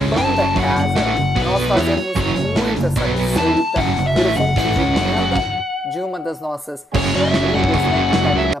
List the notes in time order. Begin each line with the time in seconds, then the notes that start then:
Already playing: C#2 C#3 G#3 C#4
0.07 snare
0.16 F#1 F#2 C#3 F#3 A5, snare, open hi-hat
0.36 open hi-hat
0.56 F#1 F#2 C#3 F#3 F#5, kick, open hi-hat
0.76 F#1 F#2 C#3, open hi-hat
0.80 F#5
0.95 A1 A2 E3 A3, snare, open hi-hat
1.15 F#1 F#2 C#3, open hi-hat
1.36 B1 B2 F#3 B3, kick, open hi-hat
1.42 B4
1.56 open hi-hat
1.67 snare
1.76 E2 E3 B3 E4 C#5, snare, open hi-hat
1.95 muted overdriven electric guitar stroke, muted picked electric bass stroke, muted distorted electric guitar stroke, open hi-hat
2.16 F#1 F#2 C#3 F#3, kick, open hi-hat
2.20 C#5
2.36 F#1 F#2 C#3, open hi-hat
2.55 A1 A2 E3 A3, snare, open hi-hat
2.76 F#1 F#2 C#3, open hi-hat
2.96 B1 B2 F#3 B3, kick, open hi-hat
3.16 open hi-hat
3.27 snare
3.35 E2 E3 B3 E4 A5, snare, open hi-hat
3.56 muted distorted electric guitar stroke, muted picked electric bass stroke, muted overdriven electric guitar stroke, open hi-hat
3.76 F#1 F#2 C#3 F#3 F#5, kick, open hi-hat
3.97 F#1 F#2 C#3, open hi-hat
4.07 E5
4.15 A1 A2 E3 A3, snare, open hi-hat
4.36 F#1 F#2 C#3 F#5, open hi-hat
4.56 A1 A2 E3 A3 F#5, kick, open hi-hat
4.76 C#2 C#3 G#3 C#4, kick, open hi-hat
4.96 F#1 F#2 C#3 F#3, snare, open hi-hat
5.17 open hi-hat
5.35 kick, crash
6.92 F#1 F#2 F#3 G#3 C#4 C#5, kick, crash
6.96 C#3 F#3
7.15 F#1 F#2 C#3 F#3 E5
7.34 F#1 F#2 C#3 F#3, snare, crash
7.54 F#1 F#2 C#3 F#3 F#5
7.64 kick
7.74 F#1 F#2 C#3 F#3, kick, crash
7.93 F#1 F#2 C#3 F#3
8.13 F#1 F#2 C#3 F#3, snare, crash
8.33 C#2 F#2 C#3 F#3
8.38 E5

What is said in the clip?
Pão da Casa. Nós fazemos muito essa receita, virou fonte de renda de uma das nossas amigas, né, que está aqui na